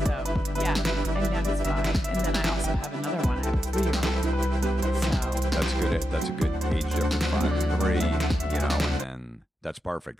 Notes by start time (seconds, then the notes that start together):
Already playing: D3 G3 D4
0.05 G1 D4 E4 G4 B4 D5 E5, kick, closed hi-hat
0.25 B4, closed hi-hat
0.36 kick
0.45 closed hi-hat
0.55 B4, closed hi-hat
0.60 closed hi-hat
0.65 closed hi-hat
0.75 snare
0.85 B4, snare, closed hi-hat
1.05 G1 D4 E4 G4 B4 E5, closed hi-hat
1.15 D5
1.25 closed hi-hat
1.45 D5, closed hi-hat
1.64 G1 D4 E4 G4 B4 E5, closed hi-hat
1.84 snare, closed hi-hat
1.95 kick, snare
2.04 E5, closed hi-hat
2.14 closed hi-hat
2.19 closed hi-hat
2.24 closed hi-hat
2.34 E5, snare
2.44 snare, closed hi-hat
2.64 G1 D4 E4 G4 B4 E5 G5, closed hi-hat
2.74 kick
2.84 closed hi-hat
3.04 closed hi-hat
3.22 C2 C3 G3 D4 E4 G4 B4 C5 G5, kick, closed hi-hat
3.43 A4, closed hi-hat
3.53 kick
3.63 closed hi-hat
3.73 A4, closed hi-hat
3.78 closed hi-hat
3.83 closed hi-hat
3.93 snare
4.03 A4, snare, closed hi-hat
4.22 C2 G3 D4 E4 G4 B4 C5 G5, closed hi-hat
4.33 B4
4.43 closed hi-hat
4.62 G3 B3 D4 G4 B4, closed hi-hat
4.80 C2 G3 D4 E4 G4 B4 C5 G5, closed hi-hat
4.85 E4
5.02 snare, closed hi-hat
5.12 kick, snare
5.22 C5, closed hi-hat
5.32 closed hi-hat
5.37 closed hi-hat
5.42 closed hi-hat
5.52 C5, snare
5.62 snare, closed hi-hat
5.81 C2 G3 D4 E4 G4 B4 C5 G5, closed hi-hat
5.92 kick
6.02 closed hi-hat
6.20 C3 F#3 A3 C4 D4 F#4, closed hi-hat
6.39 D2 F#3 A3 C4 D4 E4 F#4 A4 C5 D5 F#5, kick, closed hi-hat
6.61 C5, closed hi-hat
6.71 kick
6.81 closed hi-hat
6.91 C5, closed hi-hat
6.96 closed hi-hat
7.01 closed hi-hat
7.11 snare
7.21 C5, snare, closed hi-hat
7.40 D2 F#3 A3 C4 D4 E4 F#4 A4 C5 F#5, closed hi-hat
7.51 D5
7.61 closed hi-hat
7.79 F#3 A3 C4 F#4 D5, closed hi-hat
7.98 D2 F#3 A3 C4 D4 E4 F#4 A4 C5 E5 F#5, closed hi-hat
8.20 snare, closed hi-hat
8.30 kick, snare
8.40 E5, closed hi-hat
8.50 closed hi-hat
8.55 closed hi-hat
8.60 closed hi-hat
8.70 D5, snare
8.80 snare, closed hi-hat
9.00 C5, closed hi-hat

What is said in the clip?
So yeah. And now he's five. And then I also have another one. I have a three year old. So That's a good. That's a good age difference, 5 and three. You Mm-hmm. Yeah. know, and then that's perfect.